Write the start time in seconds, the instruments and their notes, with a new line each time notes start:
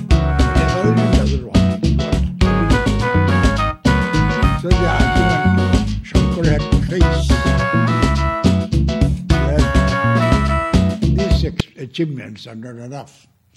0.11 fingered electric bass C#2, baritone saxophone F#2, clean electric guitar E3 D#4 F#4 B4 E5, tenor saxophone F#3, trumpet F#4, kick, closed hi-hat, shekere
0.39 kick, snare, closed hi-hat, high conga, shekere
0.55 fingered electric bass C#2, clean electric guitar F#3 F#4 B4 E5, kick, snare, closed hi-hat, shekere
0.68 closed hi-hat, shekere
0.84 fingered electric bass A#2, clean electric guitar E3, high conga
0.97 clean electric guitar D#4 F#4 B4 E5, open hi-hat, high conga, low conga, shekere
1.12 fingered electric bass C#2, clean electric guitar G#3, kick, snare, high conga, shekere
1.26 closed hi-hat, shekere
1.41 muted fingered electric bass stroke
1.54 fingered electric bass F#2, clean electric guitar F#3 D#4 F#4 B4 E5, kick, snare, closed hi-hat, high conga, shekere
1.70 closed hi-hat, shekere
1.83 fingered electric bass C#2, clean electric guitar E3, closed hi-hat, high conga, shekere
1.99 clean electric guitar F#4 B4 E5, shekere
2.12 fingered electric bass C#2, clean electric guitar C#3, kick, snare, closed hi-hat, low conga, shekere
2.29 muted fingered electric bass stroke
2.41 fingered electric bass G#1, baritone saxophone G#2, clean electric guitar F#3 B3 F#4 A#4 C#5, tenor saxophone G#3, kick, closed hi-hat, shekere
2.45 trumpet G#4
2.70 baritone saxophone B2, tenor saxophone B3, trumpet B4, kick, snare, closed hi-hat, high conga, shekere
2.86 fingered electric bass G#1, clean electric guitar G#3 F#4 A#4 C#5, snare, closed hi-hat, shekere
2.99 baritone saxophone B2, tenor saxophone B3, trumpet B4, snare, closed hi-hat, shekere
3.14 fingered electric bass F#2, clean electric guitar D#3
3.27 baritone saxophone C#3, clean electric guitar B3 F#4 A#4 C#5, tenor saxophone C#4, trumpet C#5, open hi-hat, high conga, low conga, shekere
3.43 fingered electric bass G#1, clean electric guitar G#3, kick, snare, closed hi-hat, shekere
3.56 baritone saxophone D#3, tenor saxophone D#4, trumpet D#5, closed hi-hat, shekere
3.73 muted fingered electric bass stroke
3.85 fingered electric bass C#2, baritone saxophone B2, clean electric guitar F#3 B3 F#4 A#4 C#5, tenor saxophone B3, trumpet B4, snare, closed hi-hat, high conga, shekere
4.01 snare, closed hi-hat, low conga, shekere
4.13 fingered electric bass G#1, clean electric guitar D#3, closed hi-hat, high conga, shekere
4.29 clean electric guitar F#4 A#4 C#5, high conga, shekere
4.42 fingered electric bass G#1, clean electric guitar C#3, baritone saxophone D#3, tenor saxophone D#4, trumpet D#5, kick, open hi-hat, low conga, shekere
4.59 muted fingered electric bass stroke, closed hi-hat
4.71 fingered electric bass G#1, baritone saxophone F#3, tenor saxophone F#4, clean electric guitar F#4 A#4 C#5, trumpet F#5, muted clean electric guitar stroke, kick, closed hi-hat, shekere
5.00 kick, snare, closed hi-hat, high conga, shekere
5.15 fingered electric bass G#1, clean electric guitar G#3 F#4 A#4 C#5, kick, snare, closed hi-hat, shekere
5.29 closed hi-hat, shekere
5.44 fingered electric bass F#2, clean electric guitar F#3, high conga
5.57 clean electric guitar B3 F#4 A#4 C#5, open hi-hat, high conga, low conga, shekere
5.73 fingered electric bass G#1, clean electric guitar G#3, kick, snare, high conga, shekere
5.87 closed hi-hat, shekere
6.02 muted fingered electric bass stroke
6.15 fingered electric bass C#2, clean electric guitar F#3 B3 F#4 A#4 C#5, kick, snare, closed hi-hat, high conga, shekere
6.31 snare, closed hi-hat, low conga, shekere
6.43 fingered electric bass G#1, clean electric guitar D#3, closed hi-hat, high conga, shekere
6.59 clean electric guitar F#4 A#4 C#5, shekere
6.72 fingered electric bass G#1, clean electric guitar C#3, kick, snare, closed hi-hat, low conga, shekere
6.88 muted fingered electric bass stroke, snare
7.00 fingered electric bass C#2, baritone saxophone B2, clean electric guitar E3 D#4 F#4 B4 E5, tenor saxophone B3, trumpet B4, kick, closed hi-hat, shekere
7.29 baritone saxophone C#3, tenor saxophone C#4, trumpet C#5, kick, snare, closed hi-hat, high conga, shekere
7.45 fingered electric bass C#2, clean electric guitar F#3 F#4 B4 E5, snare, closed hi-hat, shekere
7.57 baritone saxophone C#3, tenor saxophone C#4, trumpet C#5, closed hi-hat, shekere
7.73 fingered electric bass A#2, clean electric guitar E3, high conga
7.86 baritone saxophone E3, clean electric guitar D#4 F#4 B4 E5, tenor saxophone E4, trumpet E5, open hi-hat, high conga, low conga, shekere
8.02 fingered electric bass C#2, clean electric guitar G#3, kick, snare, closed hi-hat, high conga, shekere
8.15 baritone saxophone E3, tenor saxophone E4, trumpet E5, closed hi-hat, shekere
8.32 muted fingered electric bass stroke
8.44 fingered electric bass F#2, clean electric guitar F#3 D#4 F#4 B4 E5, snare, closed hi-hat, high conga, shekere
8.60 closed hi-hat, shekere
8.72 fingered electric bass C#2, clean electric guitar E3, closed hi-hat, high conga, shekere
8.88 clean electric guitar F#4 B4 E5, high conga, shekere
9.01 fingered electric bass C#2, clean electric guitar C#3, kick, open hi-hat, low conga, shekere
9.17 muted fingered electric bass stroke, closed hi-hat
9.30 fingered electric bass C#2, baritone saxophone B2, clean electric guitar E3 D#4 F#4 B4 E5, tenor saxophone B3, trumpet B4, kick, closed hi-hat, shekere
9.58 baritone saxophone C#3, trumpet C#5, kick, snare, closed hi-hat, high conga, shekere
9.64 tenor saxophone C#4
9.74 fingered electric bass C#2, clean electric guitar F#3 F#4 B4 E5, kick, snare, closed hi-hat, shekere
9.87 baritone saxophone C#3, trumpet C#5, snare, closed hi-hat, shekere
9.93 tenor saxophone C#4
10.04 fingered electric bass A#2
10.15 clean electric guitar D#4 F#4 B4 E5, open hi-hat, high conga, low conga, shekere
10.20 baritone saxophone E3, tenor saxophone E4, trumpet E5
10.32 fingered electric bass C#2, clean electric guitar G#3, kick, snare, shekere
10.45 baritone saxophone E3, tenor saxophone E4, trumpet E5, snare, closed hi-hat, shekere
10.73 fingered electric bass F#2, clean electric guitar F#3 D#4 F#4 B4 E5, kick, snare, closed hi-hat, high conga, shekere
10.89 snare, closed hi-hat, shekere
11.02 fingered electric bass C#2, clean electric guitar E3, closed hi-hat, high conga, shekere
11.18 clean electric guitar F#4 B4 E5, shekere
11.31 fingered electric bass C#2, kick, closed hi-hat, low conga, shekere
11.48 muted fingered electric bass stroke